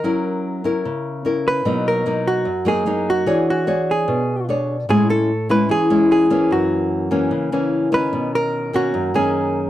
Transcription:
0.00 0.83 F#3 medium
0.00 1.22 A#4 medium
0.04 0.61 C#4 medium
0.04 0.61 E4 medium
0.04 0.62 A#4 medium
0.64 1.22 C#4 medium
0.64 1.22 E4 medium
0.64 1.22 A#4 medium
0.85 1.64 C#3 medium
1.25 1.62 C#4 medium
1.25 1.63 E4 medium
1.25 1.63 A#4 medium
1.48 1.87 B4 loud
1.65 2.44 B2 medium
1.65 2.03 F#3 medium
1.65 2.03 A#3 medium
1.65 2.03 D#4 medium
1.88 2.28 A#4 loud
2.06 2.46 F#3 medium
2.06 2.46 A#3 medium
2.06 2.46 D#4 medium
2.27 2.69 F#4 medium
2.45 3.25 F#2 medium
2.65 2.83 F#3 medium
2.65 2.83 A#3 medium
2.65 2.83 D#4 medium
2.65 3.09 G#4 medium
2.86 3.24 F#3 medium
2.86 3.24 A#3 medium
2.86 3.24 D#4 medium
3.10 3.49 F#4 medium
3.26 4.06 E3 medium
3.26 3.64 D4 medium
3.26 3.64 G#4 medium
3.26 3.65 C#5 medium
3.50 3.90 F#4 medium
3.67 4.22 D4 medium
3.67 4.22 G#4 medium
3.67 4.22 C#5 medium
3.91 4.46 G#4 medium
4.08 4.87 B2 medium
4.49 4.76 D4 medium
4.49 4.76 G#4 soft
4.49 4.76 C#5 medium
4.89 5.68 A2 medium
4.89 5.29 G#3 medium
4.89 5.29 C#4 medium
4.89 5.29 E4 medium
4.89 5.10 G#4 loud
5.10 5.47 A4 loud
5.49 5.87 G#3 medium
5.49 5.87 C#4 medium
5.49 5.87 E4 medium
5.49 5.71 B4 loud
5.69 6.29 E3 medium
5.69 6.11 G#4 loud
5.90 6.27 G#3 medium
5.90 6.27 C#4 medium
5.90 6.28 E4 medium
6.12 6.53 G#4 medium
6.30 7.08 E3 medium
6.30 7.08 A#3 medium
6.30 7.08 C#4 medium
6.51 7.29 F#2 medium
6.51 7.28 F#4 medium
7.11 7.48 E3 medium
7.11 7.48 A#3 medium
7.11 7.49 C#4 medium
7.31 8.10 C#3 medium
7.52 7.89 E3 medium
7.52 7.89 A#3 medium
7.52 7.89 C#4 medium
7.92 8.70 D#3 medium
7.92 8.70 C#4 medium
7.92 8.31 B4 loud
8.13 8.91 B2 medium
8.35 8.75 A#4 loud
8.73 9.10 D#3 medium
8.73 9.11 A#3 medium
8.73 9.11 C#4 medium
8.73 9.16 F#4 medium
8.94 9.69 F#2 medium
9.14 9.69 D#3 medium
9.14 9.69 A#3 medium
9.14 9.69 C#4 medium
9.14 9.69 G#4 medium

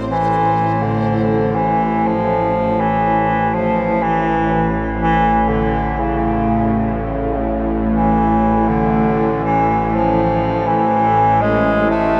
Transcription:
0.00 0.11 C4 medium
0.00 0.11 C5 medium
0.07 12.20 A1 medium
0.07 12.20 A2 medium
0.07 0.84 E3 medium
0.82 1.57 D3 medium
1.56 2.08 E3 medium
2.07 2.82 F3 medium
2.80 3.55 E3 loud
3.54 4.04 F3 medium
4.02 4.73 E3 loud
5.01 5.50 E3 loud
5.49 6.01 D3 medium
5.99 7.46 C#3 medium
7.93 8.70 E3 medium
8.68 9.42 D3 medium
9.44 9.96 E3 medium
9.95 10.69 F3 medium
10.68 11.43 E3 loud
11.41 11.89 G#3 loud
11.90 12.20 A3 loud

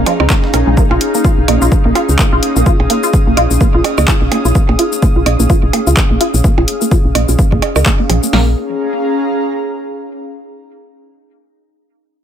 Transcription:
0.00 8.32 C#4 medium
0.00 8.34 D#4 medium
0.00 8.33 G#4 medium
0.00 8.33 F5 medium
0.00 1.69 A#5 medium
0.06 0.12 F3 loud
0.06 closed hi-hat loud
0.06 percussion blips medium
0.06 shaker medium
0.20 0.27 C#2 loud
0.20 0.22 C4 medium
0.20 percussion blips medium
0.30 0.33 A#3 medium
0.30 kick loud
0.30 snare loud
0.30 clap loud
0.30 percussion blips medium
0.30 shaker medium
0.44 snare medium
0.54 0.64 A#1 loud
0.54 0.56 A#4 medium
0.54 closed hi-hat medium
0.54 percussion blips medium
0.54 shaker medium
0.67 0.84 A#1 loud
0.67 0.69 G#3 medium
0.77 0.82 A#3 medium
0.77 kick loud
0.77 shaker soft
0.91 0.98 A#1 loud
0.91 0.93 F4 loud
0.91 percussion blips medium
1.01 closed hi-hat medium
1.14 1.18 A#3 medium
1.14 shaker medium
1.24 1.28 F4 loud
1.24 kick loud
1.24 shaker soft
1.38 1.46 A#1 medium
1.48 1.58 A#1 loud
1.48 1.53 A#3 medium
1.48 closed hi-hat medium
1.48 percussion blips medium
1.62 1.69 A#1 medium
1.62 1.64 F4 loud
1.62 shaker medium
1.67 8.36 D#6 medium
1.72 kick loud
1.72 shaker soft
1.85 1.93 A#1 loud
1.85 1.89 A#3 medium
1.95 1.99 F4 loud
1.95 closed hi-hat medium
1.95 percussion blips medium
2.09 2.16 C#2 loud
2.09 shaker soft
2.19 2.24 A#3 medium
2.19 kick loud
2.19 clap loud
2.19 shaker soft
2.32 2.40 A#1 medium
2.32 2.35 F4 loud
2.43 closed hi-hat medium
2.56 2.64 A#1 loud
2.56 2.60 A#3 medium
2.56 shaker medium
2.66 2.70 F4 loud
2.66 kick loud
2.66 shaker soft
2.80 2.87 A#1 loud
2.80 percussion blips medium
2.90 2.95 A#3 medium
2.90 closed hi-hat medium
3.03 3.06 F4 loud
3.03 shaker medium
3.13 kick loud
3.13 shaker soft
3.27 3.34 A#1 medium
3.27 3.31 A#3 medium
3.37 3.47 A#1 loud
3.37 3.41 F4 loud
3.37 closed hi-hat medium
3.37 percussion blips medium
3.51 3.58 A#1 medium
3.51 shaker medium
3.61 3.66 A#3 medium
3.61 kick loud
3.61 shaker soft
3.74 3.82 A#1 loud
3.74 3.77 F4 loud
3.84 closed hi-hat medium
3.84 percussion blips medium
3.98 4.05 C#2 loud
3.98 4.02 A#3 medium
3.98 percussion blips medium
3.98 shaker medium
4.08 4.11 F4 loud
4.08 kick loud
4.08 clap loud
4.08 percussion blips medium
4.08 shaker soft
4.22 4.29 A#1 medium
4.32 4.37 A#3 medium
4.32 closed hi-hat medium
4.32 percussion blips medium
4.45 4.53 A#1 loud
4.45 4.48 F4 loud
4.45 shaker medium
4.55 kick loud
4.55 shaker soft
4.69 4.76 A#1 loud
4.69 4.73 A#3 medium
4.69 percussion blips soft
4.79 4.82 F4 loud
4.79 closed hi-hat medium
4.92 shaker medium
5.02 5.08 A#3 medium
5.02 kick loud
5.02 shaker soft
5.16 5.23 A#1 medium
5.16 5.19 F4 loud
5.26 5.36 A#1 loud
5.26 closed hi-hat medium
5.26 percussion blips medium
5.40 5.47 A#1 medium
5.40 5.43 A#3 medium
5.40 shaker medium
5.50 5.53 F4 loud
5.50 kick loud
5.50 shaker soft
5.63 5.71 A#1 loud
5.73 5.79 A#3 medium
5.73 closed hi-hat medium
5.73 percussion blips medium
5.87 5.94 C#2 loud
5.87 5.89 F4 loud
5.87 shaker medium
5.97 kick loud
5.97 clap loud
5.97 shaker soft
6.11 6.18 A#1 medium
6.11 6.14 A#3 medium
6.21 6.24 F4 loud
6.21 closed hi-hat medium
6.34 6.42 A#1 loud
6.34 shaker medium
6.44 6.49 A#3 medium
6.44 kick loud
6.44 shaker soft
6.58 6.65 A#1 loud
6.58 6.60 F4 loud
6.58 percussion blips medium
6.68 closed hi-hat medium
6.81 6.85 A#3 medium
6.81 shaker medium
6.91 6.95 F4 loud
6.91 kick loud
6.91 shaker soft
7.05 7.12 A#1 medium
7.15 7.25 A#1 loud
7.15 7.20 A#3 medium
7.15 closed hi-hat medium
7.15 percussion blips medium
7.29 7.36 A#1 medium
7.29 7.31 F4 loud
7.29 shaker medium
7.39 kick loud
7.39 shaker soft
7.52 7.60 A#1 loud
7.52 7.56 A#3 medium
7.52 kick medium
7.62 closed hi-hat medium
7.62 percussion blips medium
7.76 7.83 C#2 loud
7.76 7.78 A#4 medium
7.76 percussion blips medium
7.76 shaker medium
7.86 7.88 A#3 medium
7.86 kick loud
7.86 clap loud
7.86 percussion blips medium
7.86 shaker soft
8.00 8.02 A#3 medium
8.10 8.20 A#1 loud
8.10 8.12 F3 medium
8.10 closed hi-hat medium
8.10 percussion blips medium
8.23 8.27 A#3 medium
8.23 shaker medium
8.33 8.55 A#1 medium
8.33 8.55 A#3 medium
8.33 10.18 C#4 medium
8.33 snare loud
8.33 open hi-hat medium
8.41 10.18 G#4 medium
8.49 10.18 F5 medium
8.55 10.18 A#5 medium

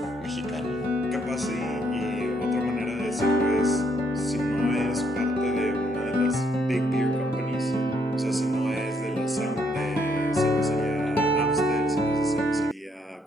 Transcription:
0.00 1.61 D2 medium
0.00 0.23 D4 soft
0.24 0.84 B3 soft
0.44 1.41 A3 soft
0.64 1.02 F#4 soft
0.84 1.22 B3 soft
1.03 2.19 F#4 soft
1.22 1.80 B3 soft
1.42 2.00 A3 soft
1.61 3.17 D2 medium
1.82 2.40 B3 soft
2.01 2.98 A3 soft
2.20 2.59 F#4 soft
2.41 2.79 B3 soft
2.60 3.15 F#4 soft
2.80 3.19 B3 soft
2.99 3.15 A3 soft
3.19 4.76 D2 medium
3.19 6.34 D3 soft
3.19 3.57 B3 soft
3.19 3.39 D4 soft
3.19 3.79 G4 medium
3.40 3.97 D4 medium
3.58 4.57 B3 soft
3.79 4.18 G4 soft
3.98 4.38 D4 soft
4.18 5.35 G4 soft
4.39 4.95 D4 soft
4.58 5.15 B3 soft
4.77 6.34 D2 medium
4.96 5.55 D4 soft
5.16 6.12 B3 soft
5.36 5.73 G4 soft
5.56 5.93 D4 medium
5.75 6.29 G4 soft
5.94 6.29 D4 soft
6.13 6.29 B3 soft
6.33 7.91 C3 medium
6.54 7.12 C4 soft
6.73 7.72 A3 soft
6.93 7.32 G4 soft
7.13 7.52 C4 soft
7.33 8.52 E4 soft
7.53 8.11 C4 soft
7.73 8.32 A3 soft
7.92 9.51 C3 medium
8.13 8.72 C4 soft
8.33 9.35 A3 soft
8.53 8.76 E4 soft
8.74 9.15 C4 soft
8.74 9.16 E4 medium
9.16 9.51 C4 soft
9.16 9.57 G4 medium
9.37 9.52 A3 soft
9.56 11.18 D2 medium
9.56 9.96 F#4 medium
9.76 11.38 D3 medium
9.96 10.36 E4 medium
10.16 10.78 D4 soft
10.35 11.37 A2 medium
10.35 11.16 F#4 medium
10.57 12.57 A3 soft
10.78 10.98 D4 soft
10.99 12.38 D4 soft
11.17 12.71 D2 medium
11.17 11.57 A4 medium
11.38 12.71 D3 soft
11.58 11.97 F#4 medium
11.97 12.71 A2 medium
11.97 12.71 E4 medium
12.38 12.71 D4 medium
12.58 12.71 A3 soft

